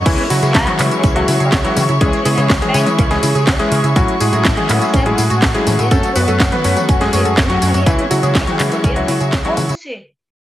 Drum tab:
CC |x---------------|----------------|----------------|----------------|
HH |xxoxxxoxxxoxxxox|xxoxxxoxxxoxxxox|xxoxxxoxxxoxxxox|xxoxxxoxxxoxxxox|
TB |x-xxx-xxx-xxx-xx|x-xxx-xxx-xxx-xx|x-xxx-xxx-xxx-xx|xxxxx-xxx-xxx-xx|
CP |----x-x-----x---|----x-------x---|----x-x-----x---|----x-------x---|
SD |----o-------o---|----o----o--o---|----o-------o---|----o----o--o---|
T1 |-----o--------o-|-----o-o--------|-----o--------o-|-----o-o--------|
BD |o---o---o---o---|o---o---o---o---|o---o---o---o---|o---o---o---o---|

CC |----------------|
HH |xxoxxxoxxxoxxxox|
TB |x-xxx-xxx-xxx-xx|
CP |----x-x-----x---|
SD |----o-------o---|
T1 |-----o--------o-|
BD |o---o---o---o---|